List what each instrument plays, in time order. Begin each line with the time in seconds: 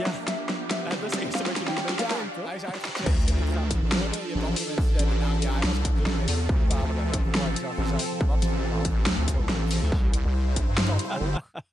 Already playing: supersaw synth F3 D4 G4, grand piano E5, riser
0.06 snare
0.28 grand piano E5, snare, closed hi-hat
0.49 snare
0.71 grand piano E5, snare, closed hi-hat
0.92 snare
1.13 snare, closed hi-hat
1.35 grand piano F5, snare
1.46 snare
1.56 snare, closed hi-hat
1.68 grand piano G5, snare
1.78 snare
1.89 snare
1.99 grand piano F5, snare, closed hi-hat
2.11 snare, closed hi-hat
2.75 snare
2.85 snare
2.96 snare
3.06 wobble bass D2, supersaw synth F3 D4 A4, kick, crash
3.28 closed hi-hat
3.39 wobble bass D2
3.71 kick, closed hi-hat
3.82 wobble bass A1
3.92 snare
4.14 closed hi-hat
4.35 wobble bass A1
4.56 open hi-hat
4.78 kick
4.99 wobble bass A1, closed hi-hat
5.42 closed hi-hat
5.63 wobble bass C2, snare
5.85 kick, closed hi-hat
6.06 wobble bass A1, snare
6.28 wobble bass E2, open hi-hat
6.49 wobble bass D2, supersaw synth C4, kick
6.71 closed hi-hat
6.82 wobble bass D2
7.13 kick, closed hi-hat
7.25 wobble bass A1
7.35 snare
7.56 closed hi-hat
7.78 wobble bass A1
7.99 open hi-hat
8.21 kick
8.42 wobble bass A1, closed hi-hat
8.85 kick, closed hi-hat
9.06 wobble bass D2, snare
9.18 wobble bass D2
9.28 kick, closed hi-hat
9.39 wobble bass C2
9.49 wobble bass A1, snare
9.71 open hi-hat
9.82 wobble bass D2
9.92 wobble bass C2, supersaw synth G3 E4 C5, kick
10.14 closed hi-hat
10.25 wobble bass C2
10.56 kick, closed hi-hat
10.68 wobble bass G2
10.78 snare
10.99 closed hi-hat
11.21 wobble bass G1